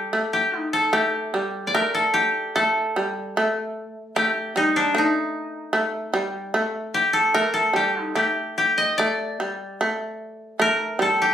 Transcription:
Already playing: G3 G4 A4
0.13 A3
0.33 G4
0.58 D#4
0.73 A4
0.93 A3 G4
1.34 G3
1.67 D5
1.74 A3 A#4
1.94 A4
2.14 G4
2.56 A3 A4
2.96 G3
3.37 A3
4.16 A3 G4
4.56 G3 D#4
4.76 D4
4.95 A3 D#4
5.73 A3
6.14 G3
6.54 A3
6.94 G4
7.13 A4
7.34 A3 A#4
7.54 A4
7.73 G3 G4
8.01 D#4
8.15 A3 G4
8.58 G4
8.78 D#5
8.98 A3 D5
9.40 G3
9.81 A3
10.59 A3 A#4
10.99 G3 A4
11.22 G4

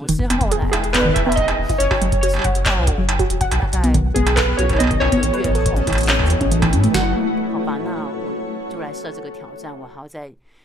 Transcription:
0.09 E1 D#3, closed hi-hat
0.19 kick
0.30 E1 B3, closed hi-hat, struck metal
0.41 kick, closed hi-hat
0.52 G#4, closed hi-hat
0.62 kick
0.71 E1 E4 G#4, closed hi-hat, struck metal
0.84 closed hi-hat
0.93 B3 B4, kick, clap, closed hi-hat
1.02 D#3, kick
1.09 kick
1.14 E1 E5, kick, closed hi-hat, struck metal
1.27 B3 E5
1.32 D#5, closed hi-hat
1.37 kick, closed hi-hat
1.48 G#4, closed hi-hat, struck metal
1.59 E1
1.69 E4, kick, closed hi-hat
1.78 F#1 C#5, closed hi-hat
1.91 F#4, kick, struck metal
2.02 F#1 F#3, closed hi-hat
2.12 kick, closed hi-hat
2.21 F#4 C#5, closed hi-hat
2.34 struck metal
2.36 struck metal
2.39 struck metal
2.42 F#1 F#5, kick, closed hi-hat, struck metal
2.55 closed hi-hat
2.66 C#5, kick, clap, closed hi-hat, struck metal
2.77 C#2
2.87 F#4, kick, closed hi-hat
2.98 F#1 F#3
3.09 closed hi-hat, struck metal
3.19 F#4, kick, closed hi-hat
3.30 E1, closed hi-hat
3.41 F#5, kick, closed hi-hat
3.52 B1 B3, closed hi-hat, struck metal
3.62 F#4, kick
3.73 B1, closed hi-hat
3.84 B3 A4, closed hi-hat
3.88 F#4
3.94 D#3, kick, closed hi-hat
4.14 B1 B3 G#4, kick, closed hi-hat
4.27 D#5, closed hi-hat, struck metal
4.36 A4 B4, kick, clap, closed hi-hat
4.57 B1 F#4 C#5, closed hi-hat
4.69 kick, closed hi-hat, struck metal
4.73 struck metal
4.76 B3 D#5, closed hi-hat, struck metal
4.80 struck metal
4.84 struck metal
4.87 D#3, kick, closed hi-hat, struck metal
5.00 B1 C#5, struck metal
5.12 B3, kick, closed hi-hat
5.23 A1 A3, closed hi-hat
5.34 B4, closed hi-hat
5.40 E4, closed hi-hat
5.44 A1, kick
5.55 A4 B4, closed hi-hat
5.66 kick, closed hi-hat
5.76 C#4, closed hi-hat
5.87 A1 E3, kick, closed hi-hat, struck metal
5.90 closed hi-hat, struck metal
5.93 struck metal
5.95 closed hi-hat, struck metal
6.01 closed hi-hat
6.03 closed hi-hat
6.06 C#4, clap, closed hi-hat
6.09 closed hi-hat
6.19 E2, kick, struck metal
6.30 E3, closed hi-hat
6.41 A1 C#4, kick, closed hi-hat
6.52 E3, closed hi-hat
6.62 E3, kick, closed hi-hat, struck metal
6.73 A2 C#4, closed hi-hat
6.84 A3, closed hi-hat
6.94 F#1 F#3 F#4 F#5, snare
7.01 A4
7.07 C#5

